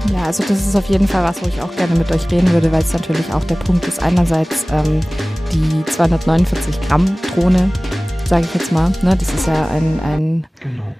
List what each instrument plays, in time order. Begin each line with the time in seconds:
Already playing: analog synth pad A#3 G4 C5 D5
0.08 sub bass G#1, kick, closed hi-hat, ride
0.17 snare
0.25 closed hi-hat, ride
0.41 snare, closed hi-hat, open hi-hat
0.59 sub bass G#1, kick, closed hi-hat, ride
0.76 sub bass D#1, closed hi-hat, ride
0.93 sub bass G#1, kick, closed hi-hat, ride
1.02 snare, closed hi-hat
1.10 snare, closed hi-hat, ride
1.19 snare
1.27 analog synth pad G3 F4, closed hi-hat, ride
1.36 snare
1.44 sub bass G#1, kick, closed hi-hat, ride
1.53 snare
1.61 closed hi-hat, ride
1.71 snare
1.78 snare, closed hi-hat, ride
1.87 snare
1.95 sub bass G#1, closed hi-hat, ride
2.04 snare
2.12 closed hi-hat, ride
2.29 kick, closed hi-hat, ride
2.39 snare, closed hi-hat
2.46 sub bass G#2, snare, closed hi-hat, ride
2.63 sub bass G#1, closed hi-hat, ride
2.72 snare
2.81 sub bass G#1, kick, closed hi-hat, ride
2.90 snare
2.97 closed hi-hat, ride
3.15 snare, closed hi-hat, open hi-hat
3.32 sub bass G#1, kick, closed hi-hat, ride
3.41 closed hi-hat
3.49 sub bass D#1, closed hi-hat, ride
3.65 kick, closed hi-hat, ride
3.74 snare, closed hi-hat
3.83 snare, closed hi-hat, ride
3.91 snare
3.99 sub bass G#1, snare, closed hi-hat, ride
4.09 snare, closed hi-hat
4.16 sub bass G#1, analog synth pad A#3 G#4, kick, closed hi-hat, ride
4.26 snare
4.34 closed hi-hat, ride
4.43 snare
4.51 snare, closed hi-hat, ride
4.60 snare
4.68 sub bass G#1, closed hi-hat, ride
4.77 snare
4.85 closed hi-hat, ride
5.02 kick, closed hi-hat, ride
5.11 snare, closed hi-hat
5.18 sub bass G#2, snare, closed hi-hat, ride
5.36 sub bass G#1, closed hi-hat, ride
5.45 snare
5.53 sub bass G#1, kick, closed hi-hat, ride
5.62 snare
5.70 closed hi-hat, ride
5.87 snare, closed hi-hat, open hi-hat
6.04 sub bass G#1, kick, closed hi-hat, ride
6.21 sub bass D1, closed hi-hat, ride
6.39 sub bass G#1, kick, closed hi-hat, ride
6.47 snare, closed hi-hat
6.55 snare, closed hi-hat, ride
6.65 snare
6.72 closed hi-hat, ride
6.82 snare
6.89 sub bass G#1, analog synth pad G4 F5, kick, closed hi-hat, ride
6.98 snare
7.06 closed hi-hat, ride
7.16 snare
7.23 snare, closed hi-hat, ride
7.33 snare
7.41 sub bass G#1, closed hi-hat, ride
7.50 snare
7.58 closed hi-hat, ride
7.75 kick, closed hi-hat, ride
7.84 snare, closed hi-hat
7.91 sub bass G#2, snare, closed hi-hat, ride
8.09 sub bass G#1, closed hi-hat, ride
8.18 snare
8.26 sub bass G#1, kick, closed hi-hat, ride
8.35 snare
8.43 snare, closed hi-hat, ride
8.47 snare, ride
8.52 snare, ride
8.60 snare, closed hi-hat, open hi-hat
8.77 sub bass G#1, kick, closed hi-hat, ride
8.86 closed hi-hat
8.94 sub bass D1, closed hi-hat, ride
9.11 sub bass G#1, kick, closed hi-hat, ride
9.20 snare, closed hi-hat
9.28 sub bass D1, snare, closed hi-hat, ride
9.37 grand piano C5, kick, snare, high tom, ride
9.44 sub bass D1, grand piano A#4, closed hi-hat, ride
9.54 snare, closed hi-hat
9.62 sub bass G#1, analog synth pad G3 C4 D4 A#4, downlifter
10.12 grand piano G4